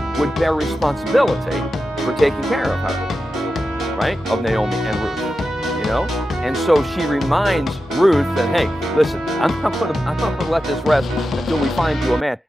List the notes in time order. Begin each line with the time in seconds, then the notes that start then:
Already playing: C#2 G3 B3 E4
0.14 G3 B3 E4 G4 B4, closed hi-hat
0.36 D#2 G4 B4, kick, cross-stick, closed hi-hat
0.60 C#2 G3 B3 E4 G4 B4, closed hi-hat
0.82 C#2 G#3 D#4, kick, closed hi-hat
1.05 G#3 C#4 E4 G#4 C#5, closed hi-hat
1.28 B1, kick, cross-stick, closed hi-hat
1.50 G#3 C#4 E4 G#4 C#5, closed hi-hat
1.73 A#1 G#3 D#4, kick, closed hi-hat
1.97 G#3 C#4 D#4 E4 G#4 C#5, closed hi-hat
2.19 C#2 G#4 C#5, kick, cross-stick, closed hi-hat
2.42 G#3 C#4 E4 G#4 C#5, closed hi-hat
2.65 F#1 A#3 C#4 F#4, kick, closed hi-hat
2.88 A#3 C#4 F#4 A#4, closed hi-hat
3.10 A#1 D#4, kick, cross-stick, closed hi-hat
3.33 A#3 C#4 E4 F#4 A#4, closed hi-hat
3.56 C#2, kick, closed hi-hat
3.79 A#3 C#4 F#4 A#4, closed hi-hat
4.02 F#1 F#4 A#4, kick, cross-stick, closed hi-hat
4.25 A#3 C#4 F#4 A#4, closed hi-hat
4.47 B1 B3 D#4 F#4, kick, closed hi-hat
4.70 F#3 B3 D#4 F#4 B4, closed hi-hat
4.93 D#2, kick, cross-stick, closed hi-hat
5.16 F#3 B3 D#4 F#4 A#4 B4, closed hi-hat
5.39 D#2 D#4 F#4 B4, kick, closed hi-hat
5.62 F#3 B3 D#4 F#4 B4, closed hi-hat
5.84 B1, kick, cross-stick, closed hi-hat
6.08 F#3 B3 D#4 F#4 G#4 B4, closed hi-hat
6.30 E2 B3 F#4, kick, closed hi-hat
6.53 G#3 B3 E4 G#4 B4, closed hi-hat
6.76 C#2, kick, cross-stick, closed hi-hat
6.99 G#3 B3 E4 G#4 B4, closed hi-hat
7.21 B1, kick, closed hi-hat
7.44 G#3 B3 E4 G#4 B4, closed hi-hat
7.67 C#2 G#4 B4, kick, cross-stick, closed hi-hat
7.90 G#3 B3 E4 G#4 B4, closed hi-hat
8.12 F#2 A#3 C#4 E4, kick, closed hi-hat
8.35 F#3 A#3 E4 F#4 A#4, cross-stick, closed hi-hat
8.58 E2, kick, cross-stick, closed hi-hat
8.81 F#3 A#3 D#4 E4 F#4 A#4, closed hi-hat
9.04 D#2 A#3 C#4 E4, kick, closed hi-hat
9.27 F#3 A#3 E4 F#4 A#4, closed hi-hat
9.49 F#1 F#4 A#4, kick, cross-stick, closed hi-hat
9.72 F#3 A#3 B3 D#4 E4 F#4 A#4, closed hi-hat
9.95 B1, kick, closed hi-hat
10.18 F#3 B3 D#4 F#4 B4, closed hi-hat
10.40 A#1, kick, cross-stick, closed hi-hat
10.64 F#3 B3 D#4 F#4 B4, closed hi-hat
10.86 B1, kick, snare
11.01 snare
11.09 F#3 B3 D#4 F#4 B4
11.17 snare
11.32 F#1 F#4 B4, kick, snare
11.47 snare
11.55 F#3 B3 D#4 F#4 B4
11.62 snare
11.78 B1 F#3 B3 D#4, kick, crash
12.01 F#3 B3 D#4, cross-stick, closed hi-hat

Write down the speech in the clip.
would bear responsibility for taking care of her, right? Of Naomi and Ruth, you know? And so she reminds Ruth that, hey, listen, I'm not going to I'm not going to let this rest until we find you a man.